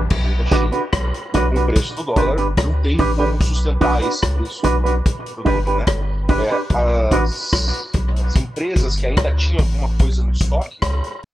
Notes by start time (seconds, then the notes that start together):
0.10 B1, kick, crash
0.51 A1 D4 F#4 B4, kick, closed hi-hat
0.72 D4 F#4 B4, closed hi-hat
0.93 B1, kick, cross-stick, closed hi-hat
1.14 closed hi-hat
1.34 B1 D4 F#4 B4, kick, cross-stick, closed hi-hat
1.55 D4 F#4 B4, closed hi-hat
1.75 kick, closed hi-hat
1.96 closed hi-hat
2.16 G1 D4 G4 B4, kick, closed hi-hat
2.37 D4 G4 B4, closed hi-hat
2.57 D2, kick, cross-stick, closed hi-hat
2.98 A1 D4 G4 B4, kick, open hi-hat
3.19 D4 G4 B4
3.40 B1, kick, closed hi-hat
3.81 B1 D4 F#4 B4, kick, open hi-hat
4.02 D4 F#4 B4, closed hi-hat
4.23 C#2, kick, cross-stick, closed hi-hat
4.45 closed hi-hat
4.63 B1 D4 F#4 B4, kick, closed hi-hat
4.84 D4 F#4 B4, closed hi-hat
5.06 kick, closed hi-hat
5.26 closed hi-hat
5.45 G1 D4 G4 B4, kick, open hi-hat
5.67 D4 G4 B4, closed hi-hat
5.87 G1, kick, cross-stick, closed hi-hat
6.28 D4 G4 B4, kick, open hi-hat
6.50 D4 G4 B4
6.70 B1, kick, closed hi-hat
7.11 A1 D4 F#4 B4, kick, closed hi-hat
7.32 closed hi-hat
7.53 B1, kick, cross-stick, closed hi-hat
7.74 closed hi-hat
7.93 B1, kick, closed hi-hat
8.16 closed hi-hat
8.35 kick, closed hi-hat
8.56 closed hi-hat
8.76 G1, kick, closed hi-hat
8.97 closed hi-hat
9.17 D2, kick, cross-stick, closed hi-hat
9.58 A1, kick, open hi-hat
9.99 B1, kick, closed hi-hat
10.40 B1, kick, closed hi-hat
10.61 closed hi-hat
10.82 C#2, kick, cross-stick, closed hi-hat
11.04 closed hi-hat